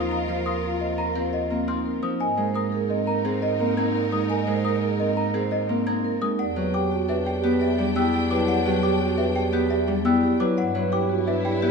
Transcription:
Already playing: D#2 F3 A#3 C4 D#4 F4 A#4 C5 D#6
0.11 F4 D#5 A#5
0.28 F3 F4 C5
0.46 F4 A#4 C6 D#6
0.63 F4
0.81 C4 F4 C5 D#5
0.98 F4 A#4 A#5
1.15 C4 F4 A#4 C5
1.33 F4 D#5 F5
1.50 A#3 C4 F4
1.68 C4 D#4 F4 C6 F6
1.85 F4 A#4
2.02 F3 D#4 C5 D#6
2.20 G#2 D#4 A#4 D#5 G#5
2.37 G#3 A#4 C5
2.54 A#4 A#5 D#6
2.72 G#4 A#4
2.90 C4 A#4 D#5
3.07 A#4 A#5
3.25 C4 G#4 A#4 C5
3.42 A#4 D#5
3.59 A#3 C4 A#4
3.77 C4 D#4 A#4 A#5 G#6
3.94 A#4
4.12 G#3 D#4 A#4 D#6
4.30 A#4 D#5 G#5
4.47 G#3 A#4 C5
4.64 A#4 A#5 D#6
4.82 G#4 A#4
5.00 C4 A#4 D#5
5.17 A#4 A#5
5.34 C4 G#4 A#4 C5
5.51 A#4 D#5
5.69 A#3 C4 A#4
5.87 C4 D#4 A#4 A#5 G#6
6.04 A#4
6.21 G#3 D#4 A#4 D#6
6.39 E2 D4 G4 D5 F#5 G5
6.56 F#3 G4 B4
6.74 G4 G5 D6
6.91 F#4 G4
7.08 D4 G4 B4 E5
7.26 G4 G5
7.44 B3 G4 B4
7.61 G4 D5 E5
7.78 G3 D4 G4
7.95 B3 E4 G4 G5 E6
8.13 G4
8.30 F#3 E4 G4 B4 D6
8.48 G4 D5 F#5
8.65 F#3 G4 B4
8.83 G4 G5 D6
9.00 F#4 G4
9.18 D4 G4 B4 E5
9.35 G4 G5
9.53 B3 G4 B4
9.70 G4 D5 E5
9.88 G3 D4 G4
10.05 B3 E4 G4 G5 E6
10.22 G4
10.40 F#3 E4 B4 D6
10.57 G2 E4 B4 D5 F#5
10.75 F#3 E4 B4
10.92 E4 G4 G5 D6
11.09 E4 F#4
11.27 D4 E4 B4 E5
11.44 E4 G4 G5
11.62 B3 E4 G4 B4

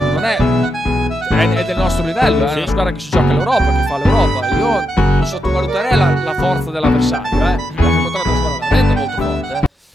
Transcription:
Already playing: F#1 F#2 D3 F#3 B3 F#4 D5
0.17 F#5
0.28 D5
0.39 B1 B2 E3 G#3 B3 G#4 E5
0.63 F#5
0.74 G#5
0.85 B1 B2 E3 G#3 B3 G#4
1.10 E5
1.21 F#5
1.30 A1 A2 E3 A3 C#4 A4
1.56 E5
1.77 E1 E2 E3 A3 C#4 A4
2.22 D2 D3 E3 A3 D4 A4
2.67 A1 A2 E3 A3 D4 A4
3.13 F#1 F#2 C#3 F#3 B3 F#4
3.40 F#5
3.51 G5
3.59 C#2 C#3 F#3 B3 F#4
3.86 A5
4.05 G1 G2 D3 A3 B3 G4 B5
4.42 G5
4.51 D2 D3 A3 B3 G4
4.88 F#5
4.97 F#1 F#2 C#3 F#3 A#3 F#4
5.21 E5
5.32 D5
5.43 C#2 C#3 F#3 A#3 F#4 C#5
5.68 A#4 D5
5.80 E5
5.90 F#1 F#2 C#3 F#3 A#3 F#4 F#5
6.16 F#5
6.38 C#2 C#3 F#3 A#3 F#4
6.83 B1 B2 D3 A3 B3 D4 F#4 A4
7.13 G5
7.24 A5
7.32 F#1 F#2 D3 A3 B3 D4 F#4 A4
7.59 B5
7.78 E2 E3 G#3 B3 E4 G#4
7.82 C#6
8.15 B5
8.25 B1 B2 E3 G#3 B3 E4 G#4
8.62 A5
8.71 G1 G2 D3 G3 B3 D4 G4
8.96 G5
9.08 F#5
9.17 D2 D3 G3 B3 D4 G4 E5
9.43 F#5
9.54 G5
9.63 D2 D3 F#3

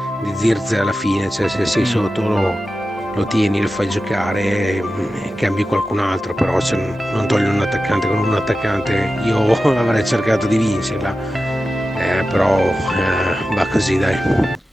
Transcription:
Already playing: C3 G3 C4 E4 G4 C5 E5
0.19 E4
0.50 G4
0.80 C5
1.12 G4
1.42 G2 G3 A3 F4 C5 E5
1.73 C5 D5
1.91 E5
2.05 F4
2.35 D5 F5
2.66 F4 G5
2.97 C5
3.28 D5
3.59 C5
3.90 G3
4.21 C5
4.52 F4
4.83 D5
5.14 F4
5.44 C5
5.75 C5
5.91 D5
6.06 C5
6.37 C2 C3 E3 C4 C5 E5
6.68 E4
6.99 G4 E5
7.32 F5
7.61 G4 G5
7.92 C5 F5
8.23 E4 E5
8.54 G4 E5
8.85 C2 C3 G3 F4 F5
9.16 D#4 F5
9.47 G4 D#5
9.78 D#4
10.09 F4 D5
10.24 G4
10.40 D5
10.71 D#4
11.02 G4
11.32 C3 A3 G4 C5 E5
11.64 E4 E5
11.95 A4 E5
12.28 F5
12.57 A4 G5
12.88 C5 A5
13.19 E4
13.49 A4 A5
13.80 C3 D4 A4 F5
14.11 F4 G5
14.42 G4 A5

